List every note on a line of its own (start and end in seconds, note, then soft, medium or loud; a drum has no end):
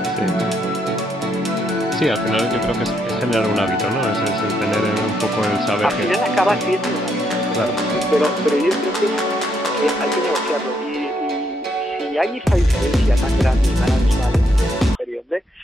0.00 0.10 A2 medium
0.00 4.93 C#3 medium
0.00 0.25 F#3 medium
0.00 4.93 F#3 medium
0.00 0.25 A3 medium
0.00 8.68 A3 medium
0.00 0.25 C#4 medium
0.00 0.25 E4 medium
0.00 4.93 E4 medium
0.00 0.25 A4 medium
0.00 8.68 A4 medium
0.00 0.30 F#5 loud
0.00 riser medium
0.05 0.10 A3 medium
0.05 0.10 C#4 medium
0.05 0.11 E4 medium
0.05 0.11 F#4 loud
0.05 open hi-hat medium
0.16 closed hi-hat soft
0.28 0.54 F#3 medium
0.28 0.54 A3 medium
0.28 0.54 C#4 medium
0.28 0.54 E4 medium
0.28 0.54 C#5 loud
0.28 1.00 E5 loud
0.28 closed hi-hat medium
0.39 0.84 A2 medium
0.39 0.84 A3 medium
0.39 0.84 C#4 medium
0.39 0.84 E4 medium
0.39 0.84 F#4 loud
0.39 closed hi-hat soft
0.52 open hi-hat loud
0.63 0.80 F#3 loud
0.63 0.80 A3 medium
0.63 0.80 C#4 medium
0.63 0.80 E4 medium
0.63 0.80 B4 loud
0.63 closed hi-hat soft
0.75 closed hi-hat medium
0.86 0.92 A2 medium
0.86 1.03 F#3 medium
0.86 0.92 A3 medium
0.86 1.03 A3 medium
0.86 0.92 C#4 medium
0.86 1.03 C#4 medium
0.86 1.03 E4 medium
0.86 0.93 E4 medium
0.86 0.93 F#4 loud
0.86 1.03 A4 loud
0.86 closed hi-hat soft
0.98 1.22 C#5 medium
0.98 open hi-hat medium
1.10 closed hi-hat soft
1.21 1.27 A2 medium
1.21 1.42 F#3 medium
1.21 1.27 A3 medium
1.21 1.42 A3 medium
1.21 1.28 C#4 medium
1.21 1.42 C#4 medium
1.21 1.42 E4 medium
1.21 1.28 E4 medium
1.21 1.28 F#4 loud
1.21 1.42 A4 loud
1.21 closed hi-hat medium
1.34 closed hi-hat soft
1.45 1.65 F#3 medium
1.45 1.65 A3 medium
1.45 1.65 C#4 medium
1.45 1.65 E4 medium
1.45 1.65 B4 medium
1.45 1.67 E5 loud
1.45 open hi-hat loud
1.56 1.89 A2 medium
1.56 1.89 A3 medium
1.56 1.89 C#4 medium
1.56 1.89 E4 medium
1.56 1.90 F#4 medium
1.56 closed hi-hat soft
1.69 2.13 F#3 medium
1.69 2.13 A3 medium
1.69 2.13 C#4 medium
1.69 2.13 E4 medium
1.69 2.13 A4 medium
1.69 2.12 F#5 loud
1.69 closed hi-hat medium
1.80 closed hi-hat soft
1.91 1.98 A2 medium
1.91 1.98 A3 medium
1.91 1.98 C#4 medium
1.91 1.98 E4 medium
1.91 1.98 F#4 loud
1.91 open hi-hat medium
2.04 closed hi-hat soft
2.16 2.42 F#3 medium
2.16 2.42 A3 medium
2.16 2.42 C#4 medium
2.16 2.42 E4 medium
2.16 2.42 C#5 loud
2.16 2.82 E5 loud
2.16 closed hi-hat medium
2.26 2.71 A2 loud
2.26 2.71 A3 medium
2.26 2.71 C#4 medium
2.26 2.72 E4 medium
2.26 2.72 F#4 loud
2.26 closed hi-hat soft
2.39 open hi-hat loud
2.51 2.67 F#3 loud
2.51 2.67 A3 medium
2.51 2.67 C#4 medium
2.51 2.67 E4 medium
2.51 2.67 B4 loud
2.51 closed hi-hat soft
2.62 closed hi-hat medium
2.73 2.80 A2 medium
2.73 2.91 F#3 medium
2.73 2.80 A3 medium
2.73 2.90 A3 medium
2.73 2.80 C#4 medium
2.73 2.91 C#4 medium
2.73 2.90 E4 medium
2.73 2.80 E4 medium
2.73 2.80 F#4 loud
2.73 2.90 A4 medium
2.73 closed hi-hat soft
2.86 3.08 D5 medium
2.86 open hi-hat loud
2.98 closed hi-hat soft
3.09 3.15 A2 medium
3.09 3.30 F#3 medium
3.09 3.30 A3 medium
3.09 3.15 A3 medium
3.09 3.15 C#4 medium
3.09 3.30 C#4 medium
3.09 3.30 E4 medium
3.09 3.15 E4 medium
3.09 3.15 F#4 loud
3.09 3.30 A4 loud
3.09 closed hi-hat medium
3.21 closed hi-hat soft
3.33 3.53 F#3 medium
3.33 3.53 A3 medium
3.33 3.53 C#4 medium
3.33 3.53 E4 medium
3.33 3.53 B4 medium
3.33 3.58 E5 loud
3.33 open hi-hat loud
3.44 3.77 A2 medium
3.44 3.77 A3 medium
3.44 3.77 C#4 medium
3.44 3.77 E4 medium
3.44 3.77 F#4 medium
3.44 closed hi-hat soft
3.56 4.00 F#3 medium
3.56 4.00 A3 medium
3.56 4.00 C#4 medium
3.56 4.00 E4 medium
3.56 4.00 A4 medium
3.56 4.05 F#5 loud
3.56 closed hi-hat medium
3.68 closed hi-hat soft
3.79 3.85 A2 loud
3.79 3.85 A3 medium
3.79 3.85 C#4 medium
3.79 3.86 E4 medium
3.79 3.86 F#4 loud
3.79 open hi-hat medium
3.91 closed hi-hat soft
4.03 4.24 F#3 medium
4.03 4.24 A3 medium
4.03 4.24 C#4 medium
4.03 4.24 E4 medium
4.03 4.24 C#5 loud
4.03 4.75 E5 loud
4.03 closed hi-hat medium
4.14 4.47 A2 medium
4.14 4.47 A3 medium
4.14 4.48 C#4 medium
4.14 4.48 E4 medium
4.14 4.48 F#4 loud
4.14 closed hi-hat soft
4.26 4.37 F#3 medium
4.26 4.36 A3 medium
4.26 4.37 C#4 medium
4.26 4.36 E4 medium
4.26 4.37 B4 medium
4.26 open hi-hat loud
4.38 4.59 F#3 medium
4.38 4.59 A3 medium
4.38 4.59 C#4 medium
4.38 4.59 E4 medium
4.38 4.59 A4 loud
4.38 closed hi-hat soft
4.49 4.55 A2 medium
4.49 4.56 A3 medium
4.49 4.56 C#4 medium
4.49 4.56 E4 medium
4.49 4.56 F#4 loud
4.49 closed hi-hat medium
4.62 4.71 F#3 medium
4.62 4.71 A3 medium
4.62 4.71 C#4 medium
4.62 4.71 E4 medium
4.62 4.71 B4 loud
4.62 closed hi-hat soft
4.73 4.79 B2 medium
4.73 4.93 F#3 medium
4.73 4.79 A3 medium
4.73 4.93 A3 medium
4.73 4.79 C#4 medium
4.73 4.93 C#4 medium
4.73 4.93 E4 medium
4.73 4.79 E4 medium
4.73 4.93 F#4 loud
4.73 4.79 F#4 medium
4.73 4.97 C#5 medium
4.73 open hi-hat medium
4.85 closed hi-hat soft
4.96 5.02 B2 medium
4.96 8.68 B2 medium
4.96 10.55 F#3 medium
4.96 5.17 F#3 medium
4.96 5.17 A3 medium
4.96 5.02 A3 medium
4.96 5.17 B3 medium
4.96 5.03 B3 medium
4.96 8.68 D4 medium
4.96 5.17 D4 medium
4.96 5.03 D4 medium
4.96 5.03 F#4 loud
4.96 5.17 A4 loud
4.96 clap soft
4.96 closed hi-hat medium
5.09 closed hi-hat soft
5.20 5.40 F#3 medium
5.20 5.40 A3 medium
5.20 5.40 B3 medium
5.20 5.40 D4 medium
5.20 5.40 B4 loud
5.20 5.42 D5 loud
5.20 open hi-hat loud
5.31 5.64 B2 medium
5.31 5.64 A3 medium
5.31 5.64 B3 medium
5.31 5.64 D4 medium
5.31 5.65 F#4 medium
5.31 closed hi-hat soft
5.44 5.88 F#3 medium
5.44 5.88 A3 medium
5.44 5.88 B3 medium
5.44 5.88 D4 medium
5.44 5.88 A4 medium
5.44 5.87 E5 loud
5.44 clap soft
5.44 closed hi-hat medium
5.55 closed hi-hat soft
5.66 5.73 B2 medium
5.66 5.73 A3 medium
5.66 5.73 B3 medium
5.66 5.73 D4 medium
5.66 5.73 F#4 loud
5.66 open hi-hat medium
5.79 closed hi-hat soft
5.91 6.17 F#3 medium
5.91 6.17 A3 medium
5.91 6.17 B3 medium
5.91 6.17 D4 medium
5.91 6.17 C#5 loud
5.91 6.62 D5 loud
5.91 clap medium
5.91 closed hi-hat medium
6.02 6.46 B2 loud
6.02 6.46 A3 medium
6.02 6.46 B3 medium
6.02 6.47 D4 medium
6.02 6.47 F#4 loud
6.02 closed hi-hat soft
6.14 open hi-hat loud
6.26 6.42 F#3 loud
6.26 6.42 A3 medium
6.26 6.42 B3 medium
6.26 6.42 D4 medium
6.26 6.42 B4 loud
6.26 closed hi-hat soft
6.37 clap medium
6.37 closed hi-hat medium
6.49 6.55 B2 loud
6.49 6.65 F#3 medium
6.49 6.55 A3 medium
6.49 6.66 A3 medium
6.49 6.65 B3 medium
6.49 6.55 B3 medium
6.49 6.65 D4 medium
6.49 6.55 D4 medium
6.49 6.55 F#4 loud
6.49 6.66 A4 loud
6.49 closed hi-hat soft
6.61 6.84 C#5 medium
6.61 open hi-hat medium
6.73 closed hi-hat soft
6.84 6.90 B2 loud
6.84 7.05 F#3 medium
6.84 7.05 A3 medium
6.84 6.90 A3 medium
6.84 7.05 B3 medium
6.84 6.90 B3 medium
6.84 7.05 D4 medium
6.84 6.90 D4 medium
6.84 6.90 F#4 loud
6.84 7.05 A4 loud
6.84 clap medium
6.84 closed hi-hat medium
6.96 closed hi-hat soft
7.08 7.28 F#3 medium
7.08 7.28 A3 medium
7.08 7.28 B3 medium
7.08 7.28 D4 medium
7.08 7.28 B4 loud
7.08 7.33 C#5 loud
7.08 open hi-hat loud
7.19 7.52 B2 medium
7.19 7.52 A3 medium
7.19 7.52 B3 medium
7.19 7.52 D4 medium
7.19 7.52 F#4 medium
7.19 closed hi-hat soft
7.31 7.75 F#3 medium
7.31 7.75 A3 medium
7.31 7.75 B3 medium
7.31 7.75 D4 medium
7.31 7.75 A4 medium
7.31 7.80 D5 loud
7.31 clap medium
7.31 closed hi-hat medium
7.43 closed hi-hat soft
7.54 7.60 B2 loud
7.54 7.60 A3 medium
7.54 7.60 B3 medium
7.54 7.61 D4 medium
7.54 7.61 F#4 loud
7.54 open hi-hat medium
7.66 closed hi-hat soft
7.78 8.04 F#3 medium
7.78 8.04 A3 medium
7.78 8.04 B3 medium
7.78 8.04 D4 medium
7.78 8.04 C#5 loud
7.78 8.50 C#5 loud
7.78 clap medium
7.78 closed hi-hat medium
7.89 8.34 B2 loud
7.89 8.34 A3 medium
7.89 8.34 B3 medium
7.89 8.34 D4 medium
7.89 8.34 F#4 loud
7.89 closed hi-hat soft
8.02 open hi-hat loud
8.13 8.30 F#3 loud
8.13 8.30 A3 medium
8.13 8.30 B3 medium
8.13 8.30 D4 medium
8.13 8.30 B4 loud
8.13 closed hi-hat soft
8.25 clap medium
8.25 closed hi-hat medium
8.36 8.42 B2 medium
8.36 8.53 F#3 medium
8.36 8.53 A3 medium
8.36 8.42 A3 medium
8.36 8.53 B3 medium
8.36 8.42 B3 medium
8.36 8.53 D4 medium
8.36 8.43 D4 medium
8.36 8.43 F#4 loud
8.36 8.53 A4 loud
8.36 closed hi-hat soft
8.48 8.72 B4 medium
8.48 open hi-hat medium
8.60 closed hi-hat soft
8.71 10.57 C#3 medium
8.71 8.77 F#3 medium
8.71 8.92 A3 loud
8.71 10.57 A3 medium
8.71 8.78 A3 medium
8.71 8.92 C#4 medium
8.71 8.78 C#4 medium
8.71 8.92 F#4 loud
8.71 10.58 F#4 medium
8.71 8.78 F#4 medium
8.71 10.57 A4 medium
8.71 clap medium
8.71 closed hi-hat medium
8.84 closed hi-hat soft
8.95 9.15 A3 medium
8.95 9.15 C#4 medium
8.95 9.15 G#4 loud
8.95 9.20 A4 loud
8.95 clap medium
8.95 open hi-hat medium
9.06 9.39 F#3 medium
9.06 9.39 A3 medium
9.06 9.39 C#4 medium
9.06 9.40 F#4 medium
9.06 closed hi-hat soft
9.19 9.63 A3 medium
9.19 9.63 C#4 medium
9.19 9.63 F#4 medium
9.19 9.67 C#5 loud
9.19 clap medium
9.19 closed hi-hat medium
9.30 closed hi-hat soft
9.42 9.48 F#3 medium
9.42 9.48 A3 medium
9.42 9.48 C#4 medium
9.42 9.48 F#4 loud
9.42 clap medium
9.42 open hi-hat medium
9.54 closed hi-hat soft
9.66 9.92 A3 medium
9.66 9.92 C#4 medium
9.66 9.92 A4 loud
9.66 10.35 B4 loud
9.66 clap medium
9.66 closed hi-hat medium
9.77 10.21 F#3 loud
9.77 10.21 A3 medium
9.77 10.22 C#4 medium
9.77 10.22 F#4 loud
9.77 closed hi-hat soft
9.89 clap medium
9.89 open hi-hat loud
10.01 10.17 A3 loud
10.01 10.17 C#4 medium
10.01 10.17 G#4 loud
10.01 closed hi-hat soft
10.12 clap medium
10.12 closed hi-hat medium
10.24 10.30 F#3 loud
10.24 10.30 A3 medium
10.24 10.40 A3 medium
10.24 10.40 C#4 medium
10.24 10.30 C#4 medium
10.24 10.40 F#4 loud
10.24 10.30 F#4 loud
10.24 closed hi-hat soft
10.36 10.47 A4 medium
10.36 clap medium
10.36 open hi-hat medium
10.48 closed hi-hat soft
10.59 10.65 F#3 medium
10.59 10.65 A3 medium
10.59 10.65 C#4 medium
10.59 10.65 F#4 loud
10.94 11.27 F#3 medium
10.94 11.27 A3 medium
10.94 11.27 C#4 medium
10.94 11.27 F#4 medium
11.29 11.35 F#3 loud
11.29 11.35 A3 medium
11.29 11.36 C#4 medium
11.29 11.36 F#4 medium
11.64 11.97 F#3 loud
11.64 11.98 A3 medium
11.64 11.98 C#4 medium
11.64 11.98 F#4 loud
11.99 12.05 F#3 medium
11.99 12.06 A3 medium
11.99 12.06 C#4 medium
11.99 12.06 F#4 loud
12.23 12.29 A2 medium
12.23 12.29 F#3 medium
12.23 12.29 A3 medium
12.23 12.29 C#4 medium
12.23 12.29 F#4 medium
12.47 12.65 A1 loud
12.47 12.67 F#3 medium
12.47 12.67 A3 medium
12.47 12.67 C#4 medium
12.47 12.67 E4 medium
12.47 14.95 F#4 medium
12.47 12.67 A4 loud
12.47 14.95 C#5 medium
12.47 14.95 E5 medium
12.47 14.95 A5 medium
12.47 kick loud
12.47 closed hi-hat medium
12.47 crash loud
12.47 sub drop medium
12.47 shaker soft
12.59 closed hi-hat soft
12.70 12.79 A1 medium
12.70 12.90 F#3 medium
12.70 12.90 A3 medium
12.70 12.90 C#4 medium
12.70 12.90 E4 medium
12.70 12.90 B4 loud
12.70 open hi-hat loud
12.70 shaker medium
12.82 closed hi-hat soft
12.82 shaker soft
12.94 13.12 A1 medium
12.94 13.38 F#3 medium
12.94 13.38 A3 medium
12.94 13.38 C#4 medium
12.94 13.38 A4 medium
12.94 kick loud
12.94 snare loud
12.94 closed hi-hat medium
12.94 shaker soft
13.05 closed hi-hat soft
13.17 13.26 A1 medium
13.17 open hi-hat loud
13.17 shaker medium
13.29 13.38 A1 loud
13.29 closed hi-hat soft
13.29 shaker soft
13.41 13.59 A1 medium
13.41 13.67 F#3 medium
13.41 13.67 A3 medium
13.41 13.67 C#4 medium
13.41 13.67 E4 medium
13.41 13.67 C#5 loud
13.41 kick loud
13.41 snare medium
13.41 closed hi-hat medium
13.41 shaker soft
13.52 closed hi-hat soft
13.64 13.82 A1 medium
13.64 open hi-hat loud
13.64 shaker medium
13.76 13.92 F#3 loud
13.76 13.92 A3 medium
13.76 13.92 C#4 medium
13.76 13.92 E4 medium
13.76 13.92 B4 loud
13.76 closed hi-hat soft
13.76 shaker soft
13.87 14.06 A1 medium
13.87 kick loud
13.87 snare loud
13.87 closed hi-hat medium
13.87 shaker soft
13.99 14.15 F#3 medium
13.99 14.16 A3 medium
13.99 14.16 C#4 medium
13.99 14.16 E4 medium
13.99 14.16 A4 loud
13.99 closed hi-hat soft
14.11 14.29 A1 medium
14.11 open hi-hat medium
14.11 shaker medium
14.23 closed hi-hat soft
14.23 shaker soft
14.34 14.53 A1 loud
14.34 14.55 F#3 loud
14.34 14.55 A3 medium
14.34 14.55 C#4 medium
14.34 14.55 E4 medium
14.34 14.55 A4 loud
14.34 kick loud
14.34 closed hi-hat medium
14.34 shaker soft
14.46 closed hi-hat soft
14.58 14.67 A1 medium
14.58 14.78 F#3 medium
14.58 14.78 A3 medium
14.58 14.78 C#4 medium
14.58 14.78 E4 medium
14.58 14.78 B4 loud
14.58 open hi-hat loud
14.58 shaker medium
14.70 closed hi-hat soft
14.70 shaker soft
14.81 14.95 A1 medium
14.81 14.95 A3 medium
14.81 14.95 C#4 medium
14.81 14.95 E4 medium
14.81 14.95 A4 medium
14.81 kick loud
14.81 snare loud
14.81 closed hi-hat medium
14.81 shaker soft